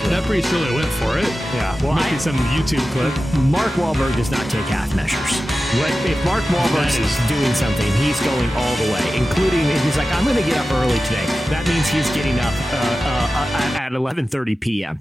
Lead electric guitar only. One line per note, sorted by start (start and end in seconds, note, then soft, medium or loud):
0.00 0.46 C#5 medium
0.44 0.62 B4 medium
0.65 1.04 B4 medium
1.04 1.21 C#5 medium
1.22 1.76 E5 medium
5.52 5.68 G#4 medium
5.69 6.22 C#5 loud
6.28 6.55 E5 loud
6.56 6.82 D5 loud
6.86 7.05 C#5 medium
7.06 7.31 E5 loud
7.35 7.60 D5 loud
7.61 7.80 C#5 medium
7.81 8.35 C#5 medium
8.59 8.78 A4 loud
8.77 9.31 D5 loud
9.36 9.62 E5 loud
9.64 9.91 D5 loud
9.94 10.14 C#5 loud
10.14 10.53 D5 loud
10.51 10.86 F#5 loud
10.91 11.44 D5 loud
11.67 11.84 B4 loud
11.85 12.40 D5 loud
12.41 12.69 E5 loud
12.70 12.98 D5 loud
13.01 13.19 C#5 medium
13.19 13.48 E5 loud
13.48 13.76 D5 loud